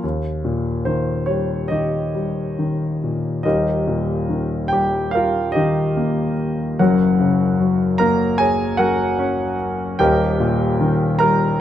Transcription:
0.03 3.40 D#2 soft
0.44 2.09 A#2 soft
0.85 1.69 D#3 soft
0.85 1.29 C5 medium
1.26 2.13 G3 soft
1.26 1.71 C#5 medium
1.68 2.57 D#3 soft
1.68 3.41 G4 soft
1.68 2.97 D#5 medium
2.14 3.41 G3 soft
2.59 3.42 D#3 soft
3.04 3.44 A#2 soft
3.43 6.75 D#1 soft
3.43 6.75 D#2 medium
3.43 4.67 D#4 soft
3.43 4.67 G4 soft
3.43 4.67 A#4 soft
3.43 4.74 D#5 medium
3.87 5.51 A#2 soft
4.29 5.55 D#3 soft
4.68 5.13 G5 medium
4.72 6.35 G3 soft
4.72 5.11 G4 medium
5.11 5.53 F4 soft
5.11 5.53 A#4 soft
5.11 5.55 F5 medium
5.52 6.34 D#4 soft
5.52 6.34 G4 soft
5.52 6.33 D#5 medium
5.56 6.76 D#3 soft
5.97 6.77 A#3 soft
6.79 9.96 F#1 medium
6.79 9.96 F#2 medium
6.79 7.96 F#4 soft
6.79 7.96 A#4 soft
6.79 7.96 C#5 soft
6.79 8.04 F#5 medium
7.19 8.74 C#3 medium
7.60 8.77 F#3 soft
7.98 9.55 A#3 medium
7.98 8.36 A#4 medium
7.98 8.40 A#5 medium
8.38 8.76 G#4 soft
8.38 8.76 C#5 medium
8.38 8.75 G#5 medium
8.77 9.96 F#3 soft
8.77 9.55 F#4 medium
8.77 9.55 A#4 medium
8.77 9.54 F#5 medium
9.19 9.97 C#4 medium
9.99 11.61 D#1 medium
9.99 11.61 D#2 medium
9.99 11.17 G4 medium
9.99 11.17 A#4 medium
9.99 11.17 D#5 medium
9.99 11.24 G5 medium
10.40 11.61 A#2 medium
10.80 11.61 D#3 medium
11.19 11.61 G3 soft
11.19 11.58 A#4 medium
11.19 11.57 A#5 medium

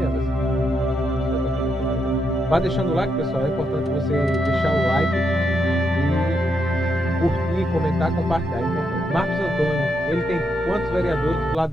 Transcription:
0.00 3.07 C2 medium
0.00 3.12 C3 medium
0.00 9.21 C3 medium
0.00 9.21 G3 medium
0.00 10.85 C4 medium
0.00 11.55 G4 medium
0.00 4.04 D5 medium
0.00 10.70 E5 medium
3.11 9.06 F2 medium
3.11 9.12 F3 medium
3.98 11.55 A5 medium
4.13 5.15 E5 loud
5.13 6.10 D5 loud
6.11 7.57 C5 medium
8.61 9.13 A4 medium
9.10 11.55 A#1 medium
9.10 11.55 A#2 medium
9.10 10.14 D5 medium
9.72 11.55 A#3 medium
10.13 11.13 A#4 medium
10.33 11.55 C5 medium
10.83 11.55 D5 medium
11.11 11.55 A4 medium

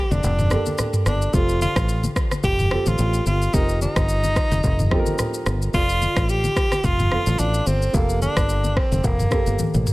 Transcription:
0.00 0.50 A#3 medium
0.00 0.13 G4 loud
0.11 0.20 F1 loud
0.11 0.94 D4 loud
0.11 high conga medium
0.11 shaker medium
0.23 0.55 F1 loud
0.23 low conga medium
0.23 shaker medium
0.39 mid tom medium
0.39 high conga medium
0.39 shaker soft
0.50 1.01 A#3 medium
0.50 1.01 G4 medium
0.50 1.02 A4 medium
0.50 cross-stick medium
0.50 mid tom medium
0.50 shaker soft
0.66 high conga medium
0.66 shaker medium
0.78 cross-stick medium
0.78 low conga medium
0.78 shaker medium
0.93 mid tom medium
0.93 shaker medium
1.06 1.27 G1 medium
1.06 1.36 D4 medium
1.06 cross-stick medium
1.06 high conga medium
1.06 shaker medium
1.22 shaker soft
1.32 1.66 F1 loud
1.32 2.01 F3 medium
1.32 2.01 C4 medium
1.32 1.61 F4 loud
1.32 2.01 G4 medium
1.32 2.02 A4 medium
1.32 kick loud
1.32 shaker medium
1.49 shaker medium
1.62 2.13 F4 medium
1.62 high conga medium
1.62 shaker medium
1.76 2.06 A1 medium
1.76 kick loud
1.76 cross-stick loud
1.76 shaker soft
1.89 shaker medium
2.04 high conga medium
2.04 shaker medium
2.16 kick medium
2.16 cross-stick loud
2.16 shaker medium
2.31 cross-stick medium
2.31 high conga medium
2.31 shaker soft
2.44 2.76 F1 loud
2.44 2.89 G4 loud
2.44 kick medium
2.44 low conga medium
2.44 shaker medium
2.59 mid tom medium
2.59 high conga medium
2.59 shaker soft
2.70 3.21 F3 medium
2.70 3.21 C4 medium
2.70 3.22 G4 medium
2.70 3.22 A4 medium
2.70 cross-stick medium
2.86 2.96 A1 medium
2.86 3.27 F4 loud
2.86 high conga medium
2.86 shaker medium
2.98 3.19 A1 medium
2.98 low conga medium
2.98 shaker medium
3.14 shaker medium
3.26 3.47 G1 medium
3.26 3.56 F4 loud
3.26 high conga medium
3.26 shaker medium
3.42 shaker soft
3.53 3.86 F1 loud
3.53 4.21 F3 medium
3.53 4.21 C4 medium
3.53 3.81 D#4 loud
3.53 4.22 G4 medium
3.53 4.22 A#4 medium
3.53 kick loud
3.53 shaker medium
3.69 shaker medium
3.82 5.43 D#4 loud
3.82 high conga medium
3.82 shaker medium
3.96 4.38 G1 medium
3.96 kick loud
3.96 cross-stick loud
3.96 shaker soft
4.09 shaker medium
4.24 high conga medium
4.24 shaker medium
4.36 kick medium
4.36 cross-stick loud
4.36 shaker medium
4.51 4.61 F1 loud
4.51 high conga medium
4.51 shaker soft
4.64 4.96 F1 loud
4.64 kick medium
4.64 low conga medium
4.64 shaker medium
4.79 mid tom medium
4.79 high conga medium
4.79 shaker soft
4.90 5.41 F3 medium
4.90 5.42 C4 medium
4.90 5.42 G4 medium
4.90 4.99 A4 medium
4.90 kick medium
4.90 cross-stick medium
4.99 5.46 A#4 loud
5.06 high conga medium
5.06 shaker medium
5.19 cross-stick medium
5.19 low conga medium
5.19 shaker medium
5.34 shaker medium
5.46 5.67 G1 loud
5.46 cross-stick medium
5.46 high conga medium
5.46 shaker medium
5.62 shaker soft
5.73 6.06 F1 loud
5.73 6.41 F3 medium
5.73 6.41 F4 medium
5.73 6.31 F4 loud
5.73 6.42 A4 medium
5.73 6.42 D5 medium
5.73 kick loud
5.73 shaker medium
5.89 shaker medium
6.02 high conga medium
6.02 shaker medium
6.17 6.46 A1 medium
6.17 kick loud
6.17 cross-stick loud
6.17 shaker soft
6.29 6.86 G4 loud
6.29 shaker medium
6.44 high conga medium
6.44 shaker medium
6.56 kick medium
6.56 cross-stick loud
6.56 shaker medium
6.72 cross-stick medium
6.72 high conga medium
6.72 shaker medium
6.84 7.16 F1 medium
6.84 7.41 F4 loud
6.84 kick medium
6.84 low conga medium
6.84 shaker medium
6.99 mid tom medium
6.99 high conga medium
6.99 shaker soft
7.10 7.61 F3 medium
7.10 7.62 F4 medium
7.10 7.62 A4 medium
7.10 7.63 F5 medium
7.10 cross-stick medium
7.26 7.36 A1 medium
7.26 high conga medium
7.26 shaker medium
7.39 7.60 A1 loud
7.39 7.68 D4 loud
7.39 low conga medium
7.39 shaker medium
7.54 shaker medium
7.67 7.87 G1 medium
7.67 7.96 C4 loud
7.67 high conga medium
7.67 shaker medium
7.82 shaker soft
7.93 8.26 F1 loud
7.93 8.61 A#3 medium
7.93 8.22 A#3 loud
7.93 8.62 G4 medium
7.93 8.62 A4 medium
7.93 kick loud
7.93 shaker medium
8.09 shaker medium
8.22 8.79 D4 loud
8.22 high conga medium
8.22 shaker medium
8.37 8.78 G1 medium
8.37 kick loud
8.37 cross-stick loud
8.37 shaker soft
8.49 shaker medium
8.64 high conga medium
8.64 shaker medium
8.77 9.06 C4 medium
8.77 kick medium
8.77 cross-stick loud
8.92 9.01 F1 loud
8.92 high conga medium
8.92 shaker medium
9.04 9.25 F1 loud
9.04 9.87 A#3 loud
9.04 kick medium
9.04 low conga medium
9.04 shaker medium
9.19 mid tom medium
9.19 high conga medium
9.19 shaker soft
9.30 9.82 A#3 medium
9.30 9.82 G4 medium
9.30 9.83 A4 medium
9.30 kick medium
9.30 cross-stick medium
9.30 mid tom medium
9.30 shaker soft
9.46 9.56 G1 medium
9.46 high conga medium
9.46 shaker medium
9.59 high tom medium
9.59 low conga medium
9.59 shaker medium
9.74 9.84 A1 medium
9.74 mid tom medium
9.74 shaker medium
9.87 mid tom loud
9.87 high conga medium
9.87 shaker medium

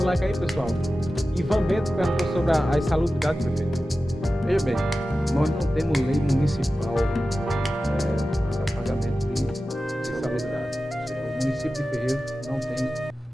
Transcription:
0.00 4.20 D#3 medium
0.00 1.50 F3 medium
0.00 4.20 G#3 medium
0.00 1.50 C4 medium
0.00 1.51 G4 medium
0.00 1.51 G#4 medium
0.00 1.52 D#5 loud
0.00 1.49 G5 medium
0.00 shaker soft
0.15 0.56 F1 medium
0.15 kick loud
0.15 shaker soft
0.33 high bongo medium
0.33 shaker soft
0.49 finger snap medium
0.49 low conga medium
0.49 shaker medium
0.67 1.08 F1 medium
0.67 high conga medium
0.67 shaker soft
0.84 high bongo soft
0.84 shaker soft
1.03 shaker soft
1.17 1.39 F1 medium
1.17 kick loud
1.17 high bongo medium
1.17 shaker medium
1.36 shaker soft
1.50 1.92 F1 medium
1.50 1.99 F3 medium
1.50 1.99 C4 medium
1.50 1.99 G4 medium
1.50 1.99 G#4 medium
1.50 2.00 D#5 loud
1.50 kick loud
1.50 shaker soft
1.69 high bongo soft
1.69 high conga medium
1.85 low conga medium
1.85 shaker medium
2.01 2.24 F1 loud
2.01 4.19 F3 medium
2.01 4.19 C4 medium
2.01 4.20 G4 medium
2.01 4.21 G#4 medium
2.01 high bongo medium
2.01 shaker soft
2.06 4.21 D#5 medium
2.19 finger snap medium
2.19 shaker soft
2.38 2.78 C2 loud
2.54 high bongo medium
2.54 high conga medium
2.54 shaker medium
2.73 shaker soft
2.87 3.29 F1 medium
2.87 kick loud
2.87 high bongo medium
2.87 shaker soft
3.07 shaker soft
3.22 finger snap medium
3.22 low conga medium
3.22 shaker medium
3.40 3.80 F1 medium
3.40 high bongo soft
3.40 high conga medium
3.40 shaker soft
3.57 shaker soft
3.73 high bongo medium
3.73 shaker soft
3.90 4.12 F1 medium
3.90 shaker medium
4.09 shaker soft
4.22 4.65 G1 medium
4.22 9.65 F3 medium
4.22 4.71 G3 medium
4.22 9.65 A#3 medium
4.22 4.72 G4 medium
4.22 9.65 G4 medium
4.22 4.72 A#4 medium
4.22 4.72 D5 medium
4.22 4.73 F5 medium
4.22 kick loud
4.22 high bongo soft
4.22 shaker soft
4.43 high conga medium
4.58 high bongo medium
4.58 low conga medium
4.58 shaker medium
4.74 4.96 G1 loud
4.74 6.92 G3 medium
4.74 6.92 G4 medium
4.74 6.93 A#4 medium
4.74 6.93 D5 medium
4.74 shaker soft
4.79 6.94 F5 loud
4.92 finger snap medium
4.92 shaker soft
5.10 5.51 D2 medium
5.10 high bongo soft
5.27 high conga medium
5.27 shaker medium
5.45 high bongo medium
5.45 shaker soft
5.60 6.01 G1 medium
5.60 kick loud
5.60 shaker soft
5.80 shaker soft
5.95 finger snap medium
5.95 high bongo soft
5.95 low conga medium
5.95 shaker medium
6.13 6.53 G1 medium
6.13 high conga medium
6.13 shaker soft
6.29 high bongo medium
6.29 shaker soft
6.48 shaker soft
6.62 6.85 G1 medium
6.62 kick medium
6.62 shaker medium
6.81 high bongo medium
6.81 shaker soft
6.95 7.38 G1 loud
6.95 7.44 G3 medium
6.95 7.44 G4 medium
6.95 7.45 A#4 medium
6.95 7.45 D5 medium
6.95 7.45 F5 loud
6.95 kick loud
6.95 shaker soft
7.15 high bongo medium
7.15 high conga medium
7.31 low conga medium
7.31 shaker medium
7.47 7.69 G1 medium
7.47 9.64 G3 medium
7.47 9.65 G4 medium
7.47 9.66 A#4 medium
7.47 9.66 D5 medium
7.47 shaker soft
7.51 9.67 F5 loud
7.64 finger snap medium
7.64 high bongo medium
7.64 shaker soft
7.84 8.24 D2 medium
7.84 shaker soft
7.99 high bongo medium
7.99 high conga medium
7.99 shaker medium
8.18 shaker soft
8.33 8.74 G1 medium
8.33 kick loud
8.33 shaker soft
8.52 high bongo medium
8.52 shaker soft
8.67 finger snap medium
8.67 kick medium
8.67 low conga medium
8.67 shaker medium
8.86 9.26 G1 medium
8.86 high bongo medium
8.86 high conga medium
8.86 shaker soft
9.02 shaker soft
9.20 shaker soft
9.36 9.47 G1 medium
9.36 high bongo medium
9.36 shaker medium
9.55 shaker soft
9.67 13.10 D#3 medium
9.67 13.10 C4 medium
9.67 13.10 G4 medium
9.67 13.10 A#4 medium
9.67 13.10 C5 medium
9.67 shaker soft
9.71 13.10 D#4 medium
9.71 10.19 C5 medium
9.89 shaker soft
10.04 shaker medium
10.23 10.40 D5 medium
10.23 shaker soft
10.39 10.93 D#5 medium
10.39 shaker soft
10.73 shaker medium
10.91 11.09 F5 medium
10.91 shaker soft
11.07 11.77 D#5 medium
11.07 shaker soft
11.41 shaker medium
11.59 shaker soft
11.75 12.43 D5 medium
11.75 shaker soft
11.93 shaker soft
12.09 shaker medium
12.27 shaker soft
12.43 13.10 D#5 loud
12.43 shaker soft
12.62 shaker soft
12.77 shaker medium
12.96 shaker soft

